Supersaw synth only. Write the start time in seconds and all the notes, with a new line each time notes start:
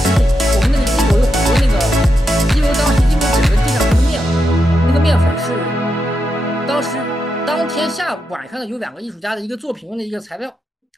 0.05 A3 C#4 F#4 C#5 E5
0.16 A3 C#4 E4 C#5 E5
0.40 A3 C#4 E4 C#5 E5
0.75 A3 C#4 E4 C#5 E5
0.98 A3 C#4 E4 C#5 A5
1.10 A3 E4 F#5
1.34 A3 C#4 E4 C#5 F#5
1.45 A3 C#4 E4 C#5 A5
1.69 A3 C#4 E4 C#5 F#5
1.92 A3 C#4 E4 C#5 E5
2.04 A3 E4 C#5 E5
2.27 A3 C#4 E4 C#5 E5
2.63 A3 C#4 E4 C#5 E5
2.86 A3 C#4 E4 C#5 A5
2.98 C#4 E4 C#5 F#5
3.21 A3 C#4 E4 C#5 F#5
3.33 A3 C#4 E4 C#5 A5
3.56 A3 C#4 E4 C#5 F#5
3.80 A3 C#4 E4 C#5 E5
3.92 G#3 B3 E4 B4